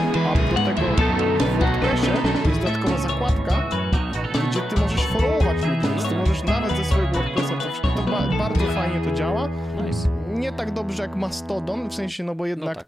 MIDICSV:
0, 0, Header, 1, 6, 480
1, 0, Start_track
1, 0, Key_signature, 4, "major"
1, 0, Tempo, 421053
1, 1124, Time_signature, 7, 3, 24, 8
1, 6409, Tempo, 437637
1, 8329, Tempo, 470958
1, 9289, Tempo, 496278
1, 13687, End_track
2, 0, Start_track
2, 0, Title_t, "Clean electric guitar"
2, 0, Program_c, 0, 27
2, 0, Note_on_c, 0, 68, 88
2, 164, Note_off_c, 0, 68, 0
2, 164, Note_on_c, 0, 71, 83
2, 400, Note_off_c, 0, 71, 0
2, 400, Note_on_c, 0, 68, 83
2, 641, Note_on_c, 0, 78, 82
2, 642, Note_off_c, 0, 68, 0
2, 879, Note_off_c, 0, 78, 0
2, 884, Note_on_c, 0, 76, 77
2, 1123, Note_off_c, 0, 76, 0
2, 1128, Note_on_c, 0, 69, 102
2, 1599, Note_off_c, 0, 69, 0
2, 1603, Note_on_c, 0, 71, 79
2, 1839, Note_on_c, 0, 66, 85
2, 1842, Note_off_c, 0, 71, 0
2, 2071, Note_on_c, 0, 71, 93
2, 2080, Note_off_c, 0, 66, 0
2, 2302, Note_off_c, 0, 71, 0
2, 2316, Note_on_c, 0, 71, 77
2, 2574, Note_off_c, 0, 71, 0
2, 2574, Note_on_c, 0, 69, 80
2, 2797, Note_off_c, 0, 69, 0
2, 2797, Note_on_c, 0, 68, 83
2, 3037, Note_on_c, 0, 76, 75
2, 3039, Note_off_c, 0, 68, 0
2, 3519, Note_off_c, 0, 76, 0
2, 3526, Note_on_c, 0, 73, 76
2, 4003, Note_off_c, 0, 73, 0
2, 4007, Note_on_c, 0, 76, 64
2, 4237, Note_off_c, 0, 76, 0
2, 4242, Note_on_c, 0, 71, 65
2, 4484, Note_off_c, 0, 71, 0
2, 4484, Note_on_c, 0, 73, 85
2, 4724, Note_off_c, 0, 73, 0
2, 4724, Note_on_c, 0, 71, 68
2, 4957, Note_off_c, 0, 71, 0
2, 4957, Note_on_c, 0, 73, 73
2, 5193, Note_off_c, 0, 73, 0
2, 5198, Note_on_c, 0, 71, 68
2, 5432, Note_off_c, 0, 71, 0
2, 5432, Note_on_c, 0, 73, 75
2, 5672, Note_off_c, 0, 73, 0
2, 5677, Note_on_c, 0, 71, 72
2, 5924, Note_off_c, 0, 71, 0
2, 5928, Note_on_c, 0, 69, 61
2, 6163, Note_off_c, 0, 69, 0
2, 6168, Note_on_c, 0, 68, 82
2, 6410, Note_off_c, 0, 68, 0
2, 6416, Note_on_c, 0, 76, 72
2, 6869, Note_off_c, 0, 76, 0
2, 6873, Note_on_c, 0, 73, 68
2, 7344, Note_off_c, 0, 73, 0
2, 7348, Note_on_c, 0, 76, 68
2, 7582, Note_off_c, 0, 76, 0
2, 7586, Note_on_c, 0, 71, 70
2, 7820, Note_off_c, 0, 71, 0
2, 7824, Note_on_c, 0, 73, 84
2, 8074, Note_off_c, 0, 73, 0
2, 8078, Note_on_c, 0, 71, 71
2, 8317, Note_off_c, 0, 71, 0
2, 8322, Note_on_c, 0, 73, 70
2, 8559, Note_off_c, 0, 73, 0
2, 8563, Note_on_c, 0, 71, 70
2, 8799, Note_off_c, 0, 71, 0
2, 8803, Note_on_c, 0, 73, 79
2, 9041, Note_off_c, 0, 73, 0
2, 9045, Note_on_c, 0, 71, 70
2, 9291, Note_off_c, 0, 71, 0
2, 9294, Note_on_c, 0, 69, 72
2, 9529, Note_off_c, 0, 69, 0
2, 9566, Note_on_c, 0, 68, 69
2, 9610, Note_on_c, 0, 71, 67
2, 9643, Note_off_c, 0, 71, 0
2, 9647, Note_on_c, 0, 76, 67
2, 12944, Note_off_c, 0, 68, 0
2, 13025, Note_off_c, 0, 76, 0
2, 13687, End_track
3, 0, Start_track
3, 0, Title_t, "Clean electric guitar"
3, 0, Program_c, 1, 27
3, 0, Note_on_c, 1, 40, 69
3, 0, Note_on_c, 1, 59, 53
3, 0, Note_on_c, 1, 63, 66
3, 0, Note_on_c, 1, 68, 73
3, 167, Note_on_c, 1, 52, 70
3, 201, Note_off_c, 1, 63, 0
3, 405, Note_off_c, 1, 40, 0
3, 424, Note_on_c, 1, 42, 70
3, 651, Note_off_c, 1, 42, 0
3, 655, Note_on_c, 1, 44, 60
3, 890, Note_off_c, 1, 44, 0
3, 902, Note_on_c, 1, 45, 74
3, 1093, Note_off_c, 1, 59, 0
3, 1103, Note_off_c, 1, 68, 0
3, 1123, Note_off_c, 1, 52, 0
3, 1127, Note_on_c, 1, 47, 80
3, 1133, Note_off_c, 1, 45, 0
3, 1137, Note_on_c, 1, 57, 68
3, 1143, Note_on_c, 1, 63, 64
3, 1148, Note_on_c, 1, 69, 70
3, 1360, Note_off_c, 1, 63, 0
3, 1374, Note_on_c, 1, 63, 64
3, 1846, Note_on_c, 1, 54, 61
3, 2077, Note_off_c, 1, 69, 0
3, 2091, Note_on_c, 1, 69, 66
3, 2326, Note_off_c, 1, 63, 0
3, 2348, Note_on_c, 1, 63, 57
3, 2562, Note_off_c, 1, 47, 0
3, 2575, Note_on_c, 1, 42, 65
3, 2773, Note_off_c, 1, 54, 0
3, 2776, Note_off_c, 1, 69, 0
3, 2779, Note_off_c, 1, 42, 0
3, 2785, Note_off_c, 1, 63, 0
3, 2808, Note_on_c, 1, 45, 67
3, 2821, Note_on_c, 1, 64, 57
3, 3062, Note_on_c, 1, 69, 54
3, 3293, Note_off_c, 1, 57, 0
3, 3297, Note_on_c, 1, 61, 70
3, 3535, Note_on_c, 1, 52, 56
3, 3997, Note_off_c, 1, 52, 0
3, 4011, Note_on_c, 1, 52, 57
3, 4012, Note_off_c, 1, 69, 0
3, 4024, Note_on_c, 1, 66, 50
3, 4224, Note_off_c, 1, 61, 0
3, 4238, Note_on_c, 1, 61, 58
3, 4452, Note_off_c, 1, 61, 0
3, 4458, Note_off_c, 1, 45, 0
3, 4459, Note_off_c, 1, 52, 0
3, 4464, Note_off_c, 1, 64, 0
3, 4477, Note_on_c, 1, 47, 64
3, 4484, Note_on_c, 1, 63, 54
3, 4719, Note_off_c, 1, 66, 0
3, 4732, Note_on_c, 1, 66, 54
3, 4834, Note_off_c, 1, 66, 0
3, 4834, Note_on_c, 1, 69, 45
3, 4980, Note_on_c, 1, 57, 63
3, 5216, Note_on_c, 1, 54, 61
3, 5683, Note_off_c, 1, 69, 0
3, 5687, Note_off_c, 1, 47, 0
3, 5710, Note_on_c, 1, 42, 56
3, 5718, Note_on_c, 1, 69, 56
3, 5931, Note_off_c, 1, 57, 0
3, 5945, Note_on_c, 1, 57, 59
3, 6140, Note_off_c, 1, 63, 0
3, 6147, Note_off_c, 1, 54, 0
3, 6152, Note_off_c, 1, 42, 0
3, 6157, Note_off_c, 1, 69, 0
3, 6178, Note_off_c, 1, 57, 0
3, 6180, Note_on_c, 1, 40, 66
3, 6192, Note_on_c, 1, 63, 59
3, 6430, Note_on_c, 1, 68, 53
3, 6651, Note_on_c, 1, 59, 65
3, 6882, Note_on_c, 1, 52, 53
3, 7342, Note_on_c, 1, 47, 56
3, 7348, Note_off_c, 1, 68, 0
3, 7352, Note_on_c, 1, 68, 57
3, 7594, Note_off_c, 1, 59, 0
3, 7598, Note_on_c, 1, 59, 55
3, 7817, Note_off_c, 1, 63, 0
3, 7830, Note_off_c, 1, 47, 0
3, 7837, Note_on_c, 1, 49, 69
3, 7841, Note_off_c, 1, 40, 0
3, 7846, Note_on_c, 1, 64, 53
3, 7871, Note_off_c, 1, 59, 0
3, 8087, Note_off_c, 1, 68, 0
3, 8092, Note_on_c, 1, 66, 56
3, 8206, Note_off_c, 1, 66, 0
3, 8206, Note_on_c, 1, 68, 47
3, 8346, Note_on_c, 1, 59, 60
3, 8566, Note_off_c, 1, 49, 0
3, 8566, Note_off_c, 1, 52, 0
3, 8582, Note_on_c, 1, 52, 54
3, 8819, Note_on_c, 1, 47, 65
3, 9038, Note_off_c, 1, 47, 0
3, 9042, Note_on_c, 1, 49, 62
3, 9288, Note_off_c, 1, 49, 0
3, 9292, Note_on_c, 1, 51, 63
3, 9502, Note_off_c, 1, 64, 0
3, 9507, Note_off_c, 1, 59, 0
3, 9522, Note_on_c, 1, 40, 55
3, 9528, Note_off_c, 1, 51, 0
3, 9528, Note_off_c, 1, 68, 0
3, 9555, Note_off_c, 1, 52, 0
3, 9566, Note_on_c, 1, 52, 58
3, 9623, Note_on_c, 1, 59, 55
3, 9717, Note_on_c, 1, 68, 50
3, 12939, Note_off_c, 1, 40, 0
3, 12983, Note_off_c, 1, 52, 0
3, 13040, Note_off_c, 1, 59, 0
3, 13133, Note_off_c, 1, 68, 0
3, 13687, End_track
4, 0, Start_track
4, 0, Title_t, "Overdriven electric guitar"
4, 0, Program_c, 2, 29
4, 0, Note_on_c, 2, 52, 82
4, 0, Note_on_c, 2, 56, 88
4, 0, Note_on_c, 2, 59, 85
4, 0, Note_on_c, 2, 64, 93
4, 0, Note_on_c, 2, 68, 80
4, 145, Note_off_c, 2, 68, 0
4, 159, Note_off_c, 2, 52, 0
4, 159, Note_on_c, 2, 68, 99
4, 164, Note_off_c, 2, 64, 0
4, 165, Note_off_c, 2, 56, 0
4, 177, Note_on_c, 2, 64, 85
4, 185, Note_off_c, 2, 59, 0
4, 189, Note_on_c, 2, 59, 87
4, 192, Note_on_c, 2, 56, 76
4, 203, Note_on_c, 2, 52, 69
4, 860, Note_off_c, 2, 52, 0
4, 866, Note_off_c, 2, 68, 0
4, 874, Note_on_c, 2, 52, 80
4, 875, Note_off_c, 2, 56, 0
4, 875, Note_off_c, 2, 64, 0
4, 879, Note_off_c, 2, 59, 0
4, 889, Note_on_c, 2, 56, 81
4, 893, Note_on_c, 2, 59, 94
4, 894, Note_on_c, 2, 64, 98
4, 908, Note_on_c, 2, 68, 98
4, 1099, Note_on_c, 2, 47, 86
4, 1104, Note_off_c, 2, 52, 0
4, 1109, Note_off_c, 2, 56, 0
4, 1109, Note_off_c, 2, 59, 0
4, 1114, Note_off_c, 2, 64, 0
4, 1114, Note_on_c, 2, 51, 82
4, 1114, Note_on_c, 2, 54, 78
4, 1121, Note_off_c, 2, 68, 0
4, 1122, Note_on_c, 2, 59, 94
4, 1140, Note_on_c, 2, 63, 91
4, 1148, Note_on_c, 2, 69, 96
4, 1805, Note_off_c, 2, 47, 0
4, 1816, Note_off_c, 2, 51, 0
4, 1819, Note_on_c, 2, 47, 92
4, 1822, Note_off_c, 2, 54, 0
4, 1826, Note_off_c, 2, 59, 0
4, 1830, Note_on_c, 2, 51, 80
4, 1835, Note_off_c, 2, 63, 0
4, 1839, Note_off_c, 2, 69, 0
4, 1841, Note_on_c, 2, 54, 89
4, 1848, Note_on_c, 2, 63, 85
4, 1850, Note_on_c, 2, 59, 80
4, 1859, Note_on_c, 2, 69, 88
4, 2534, Note_off_c, 2, 47, 0
4, 2540, Note_off_c, 2, 51, 0
4, 2540, Note_off_c, 2, 69, 0
4, 2545, Note_off_c, 2, 54, 0
4, 2549, Note_off_c, 2, 63, 0
4, 2550, Note_off_c, 2, 59, 0
4, 2554, Note_on_c, 2, 69, 94
4, 2562, Note_on_c, 2, 63, 98
4, 2576, Note_on_c, 2, 54, 86
4, 2576, Note_on_c, 2, 59, 86
4, 2593, Note_on_c, 2, 47, 79
4, 2594, Note_on_c, 2, 51, 88
4, 2782, Note_off_c, 2, 69, 0
4, 2787, Note_off_c, 2, 63, 0
4, 2793, Note_off_c, 2, 59, 0
4, 2794, Note_off_c, 2, 54, 0
4, 2802, Note_off_c, 2, 47, 0
4, 2802, Note_off_c, 2, 51, 0
4, 13687, End_track
5, 0, Start_track
5, 0, Title_t, "Fingered electric bass"
5, 0, Program_c, 3, 33
5, 173, Note_on_c, 3, 52, 93
5, 282, Note_off_c, 3, 52, 0
5, 398, Note_on_c, 3, 35, 92
5, 624, Note_off_c, 3, 35, 0
5, 654, Note_on_c, 3, 44, 96
5, 761, Note_off_c, 3, 44, 0
5, 885, Note_on_c, 3, 39, 96
5, 991, Note_off_c, 3, 39, 0
5, 998, Note_on_c, 3, 36, 89
5, 1105, Note_off_c, 3, 36, 0
5, 1112, Note_on_c, 3, 35, 114
5, 1229, Note_off_c, 3, 35, 0
5, 1241, Note_on_c, 3, 42, 104
5, 1575, Note_off_c, 3, 42, 0
5, 1597, Note_on_c, 3, 35, 85
5, 2044, Note_off_c, 3, 35, 0
5, 2076, Note_on_c, 3, 35, 83
5, 2187, Note_off_c, 3, 35, 0
5, 2194, Note_on_c, 3, 35, 96
5, 2420, Note_off_c, 3, 35, 0
5, 2555, Note_on_c, 3, 35, 102
5, 2669, Note_off_c, 3, 35, 0
5, 2795, Note_on_c, 3, 33, 94
5, 3020, Note_off_c, 3, 33, 0
5, 3040, Note_on_c, 3, 45, 91
5, 3263, Note_off_c, 3, 45, 0
5, 3273, Note_on_c, 3, 37, 74
5, 3723, Note_off_c, 3, 37, 0
5, 3751, Note_on_c, 3, 32, 85
5, 3867, Note_off_c, 3, 32, 0
5, 3991, Note_on_c, 3, 37, 85
5, 4108, Note_off_c, 3, 37, 0
5, 4245, Note_on_c, 3, 42, 80
5, 4472, Note_on_c, 3, 35, 93
5, 4490, Note_off_c, 3, 42, 0
5, 4701, Note_off_c, 3, 35, 0
5, 4720, Note_on_c, 3, 33, 79
5, 4834, Note_off_c, 3, 33, 0
5, 4955, Note_on_c, 3, 47, 80
5, 5183, Note_off_c, 3, 47, 0
5, 5434, Note_on_c, 3, 33, 74
5, 5664, Note_off_c, 3, 33, 0
5, 5813, Note_on_c, 3, 35, 79
5, 5910, Note_off_c, 3, 35, 0
5, 5917, Note_on_c, 3, 39, 83
5, 6035, Note_off_c, 3, 39, 0
5, 6164, Note_on_c, 3, 40, 99
5, 6391, Note_off_c, 3, 40, 0
5, 6402, Note_on_c, 3, 52, 86
5, 6623, Note_off_c, 3, 52, 0
5, 6639, Note_on_c, 3, 44, 75
5, 7079, Note_off_c, 3, 44, 0
5, 7111, Note_on_c, 3, 39, 90
5, 7223, Note_off_c, 3, 39, 0
5, 7341, Note_on_c, 3, 44, 85
5, 7458, Note_off_c, 3, 44, 0
5, 7599, Note_on_c, 3, 39, 90
5, 7833, Note_off_c, 3, 39, 0
5, 7833, Note_on_c, 3, 37, 100
5, 8062, Note_off_c, 3, 37, 0
5, 8091, Note_on_c, 3, 35, 81
5, 8202, Note_off_c, 3, 35, 0
5, 8331, Note_on_c, 3, 49, 76
5, 8548, Note_off_c, 3, 49, 0
5, 8806, Note_on_c, 3, 35, 78
5, 9029, Note_off_c, 3, 35, 0
5, 9171, Note_on_c, 3, 37, 72
5, 9284, Note_off_c, 3, 37, 0
5, 9298, Note_on_c, 3, 35, 89
5, 9405, Note_off_c, 3, 35, 0
5, 9520, Note_on_c, 3, 40, 88
5, 12898, Note_off_c, 3, 40, 0
5, 13687, End_track
6, 0, Start_track
6, 0, Title_t, "Drums"
6, 157, Note_on_c, 9, 51, 72
6, 271, Note_off_c, 9, 51, 0
6, 399, Note_on_c, 9, 36, 110
6, 406, Note_on_c, 9, 51, 100
6, 413, Note_on_c, 9, 38, 35
6, 513, Note_off_c, 9, 36, 0
6, 520, Note_off_c, 9, 51, 0
6, 527, Note_off_c, 9, 38, 0
6, 647, Note_on_c, 9, 51, 74
6, 654, Note_on_c, 9, 38, 37
6, 761, Note_off_c, 9, 51, 0
6, 768, Note_off_c, 9, 38, 0
6, 872, Note_on_c, 9, 51, 70
6, 986, Note_off_c, 9, 51, 0
6, 1111, Note_on_c, 9, 51, 106
6, 1115, Note_on_c, 9, 36, 113
6, 1225, Note_off_c, 9, 51, 0
6, 1229, Note_off_c, 9, 36, 0
6, 1356, Note_on_c, 9, 51, 82
6, 1470, Note_off_c, 9, 51, 0
6, 1591, Note_on_c, 9, 51, 110
6, 1598, Note_on_c, 9, 38, 119
6, 1705, Note_off_c, 9, 51, 0
6, 1712, Note_off_c, 9, 38, 0
6, 1832, Note_on_c, 9, 51, 71
6, 1836, Note_on_c, 9, 36, 78
6, 1946, Note_off_c, 9, 51, 0
6, 1950, Note_off_c, 9, 36, 0
6, 2081, Note_on_c, 9, 38, 60
6, 2195, Note_off_c, 9, 38, 0
6, 2311, Note_on_c, 9, 38, 91
6, 2425, Note_off_c, 9, 38, 0
6, 2443, Note_on_c, 9, 38, 81
6, 2557, Note_off_c, 9, 38, 0
6, 2564, Note_on_c, 9, 38, 96
6, 2675, Note_off_c, 9, 38, 0
6, 2675, Note_on_c, 9, 38, 88
6, 2787, Note_on_c, 9, 49, 79
6, 2789, Note_off_c, 9, 38, 0
6, 2795, Note_on_c, 9, 36, 98
6, 2901, Note_off_c, 9, 49, 0
6, 2909, Note_off_c, 9, 36, 0
6, 3043, Note_on_c, 9, 42, 53
6, 3157, Note_off_c, 9, 42, 0
6, 3265, Note_on_c, 9, 42, 75
6, 3272, Note_on_c, 9, 38, 105
6, 3379, Note_off_c, 9, 42, 0
6, 3386, Note_off_c, 9, 38, 0
6, 3513, Note_on_c, 9, 42, 54
6, 3627, Note_off_c, 9, 42, 0
6, 3745, Note_on_c, 9, 42, 74
6, 3753, Note_on_c, 9, 36, 94
6, 3859, Note_off_c, 9, 42, 0
6, 3867, Note_off_c, 9, 36, 0
6, 3985, Note_on_c, 9, 42, 59
6, 3993, Note_on_c, 9, 36, 66
6, 4099, Note_off_c, 9, 42, 0
6, 4107, Note_off_c, 9, 36, 0
6, 4227, Note_on_c, 9, 42, 60
6, 4341, Note_off_c, 9, 42, 0
6, 4475, Note_on_c, 9, 36, 105
6, 4477, Note_on_c, 9, 42, 74
6, 4589, Note_off_c, 9, 36, 0
6, 4591, Note_off_c, 9, 42, 0
6, 4711, Note_on_c, 9, 42, 57
6, 4825, Note_off_c, 9, 42, 0
6, 4947, Note_on_c, 9, 42, 83
6, 4953, Note_on_c, 9, 38, 102
6, 5061, Note_off_c, 9, 42, 0
6, 5067, Note_off_c, 9, 38, 0
6, 5187, Note_on_c, 9, 42, 64
6, 5301, Note_off_c, 9, 42, 0
6, 5429, Note_on_c, 9, 42, 75
6, 5437, Note_on_c, 9, 36, 92
6, 5543, Note_off_c, 9, 42, 0
6, 5551, Note_off_c, 9, 36, 0
6, 5666, Note_on_c, 9, 42, 67
6, 5673, Note_on_c, 9, 38, 34
6, 5677, Note_on_c, 9, 36, 71
6, 5780, Note_off_c, 9, 42, 0
6, 5787, Note_off_c, 9, 38, 0
6, 5791, Note_off_c, 9, 36, 0
6, 5916, Note_on_c, 9, 42, 60
6, 5920, Note_on_c, 9, 36, 67
6, 6030, Note_off_c, 9, 42, 0
6, 6034, Note_off_c, 9, 36, 0
6, 6157, Note_on_c, 9, 42, 76
6, 6164, Note_on_c, 9, 36, 97
6, 6271, Note_off_c, 9, 42, 0
6, 6278, Note_off_c, 9, 36, 0
6, 6399, Note_on_c, 9, 42, 57
6, 6510, Note_off_c, 9, 42, 0
6, 6639, Note_on_c, 9, 42, 77
6, 6646, Note_on_c, 9, 38, 98
6, 6749, Note_off_c, 9, 42, 0
6, 6756, Note_off_c, 9, 38, 0
6, 6877, Note_on_c, 9, 42, 54
6, 6986, Note_off_c, 9, 42, 0
6, 7103, Note_on_c, 9, 42, 73
6, 7111, Note_on_c, 9, 36, 89
6, 7213, Note_off_c, 9, 42, 0
6, 7220, Note_off_c, 9, 36, 0
6, 7337, Note_on_c, 9, 42, 59
6, 7347, Note_on_c, 9, 36, 66
6, 7447, Note_off_c, 9, 42, 0
6, 7457, Note_off_c, 9, 36, 0
6, 7581, Note_on_c, 9, 42, 53
6, 7691, Note_off_c, 9, 42, 0
6, 7826, Note_on_c, 9, 42, 77
6, 7832, Note_on_c, 9, 36, 105
6, 7935, Note_off_c, 9, 42, 0
6, 7941, Note_off_c, 9, 36, 0
6, 8069, Note_on_c, 9, 42, 53
6, 8179, Note_off_c, 9, 42, 0
6, 8330, Note_on_c, 9, 42, 85
6, 8336, Note_on_c, 9, 38, 98
6, 8432, Note_off_c, 9, 42, 0
6, 8438, Note_off_c, 9, 38, 0
6, 8562, Note_on_c, 9, 42, 55
6, 8664, Note_off_c, 9, 42, 0
6, 8803, Note_on_c, 9, 36, 92
6, 8804, Note_on_c, 9, 38, 49
6, 8905, Note_off_c, 9, 36, 0
6, 8906, Note_off_c, 9, 38, 0
6, 8922, Note_on_c, 9, 38, 55
6, 9024, Note_off_c, 9, 38, 0
6, 9042, Note_on_c, 9, 48, 70
6, 9144, Note_off_c, 9, 48, 0
6, 9157, Note_on_c, 9, 47, 59
6, 9259, Note_off_c, 9, 47, 0
6, 9279, Note_on_c, 9, 45, 78
6, 9376, Note_off_c, 9, 45, 0
6, 9399, Note_on_c, 9, 43, 61
6, 9495, Note_off_c, 9, 43, 0
6, 9514, Note_on_c, 9, 49, 75
6, 9523, Note_on_c, 9, 36, 87
6, 9610, Note_off_c, 9, 49, 0
6, 9620, Note_off_c, 9, 36, 0
6, 10722, Note_on_c, 9, 47, 59
6, 10819, Note_off_c, 9, 47, 0
6, 10836, Note_on_c, 9, 43, 65
6, 10933, Note_off_c, 9, 43, 0
6, 10968, Note_on_c, 9, 36, 81
6, 11065, Note_off_c, 9, 36, 0
6, 13687, End_track
0, 0, End_of_file